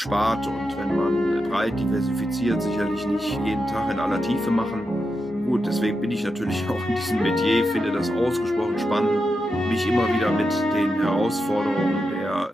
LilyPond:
<<
  \new Staff \with { instrumentName = "Cello" } { \time 4/4 \key des \major \tempo 4 = 78 des'4 f'8. bes16 c'4 ees'4 | des'4 bes4 aes2 | ges'4 bes'8. ees'16 f'4 aes'4 | ges'4 ees'4 des'2 | }
  \new Staff \with { instrumentName = "Grand piano" } { \clef bass \time 4/4 \key des \major des,4 <f aes des'>4 c,4 <ges aes ees'>4 | des,4 <f aes des'>4 <f aes des'>4 <f aes des'>4 | ges,4 <ges bes des'>4 f,4 <aes ces' des'>4 | ges,4 <ges bes des'>4 <ges bes des'>4 <ges bes des'>4 | }
>>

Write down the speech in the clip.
spart und wenn man breit diversifiziert, sicherlich nicht jeden Tag in aller Tiefe machen. Gut, deswegen bin ich natürlich auch in diesem Metier, finde das ausgesprochen spannend, mich immer wieder mit den Herausforderungen der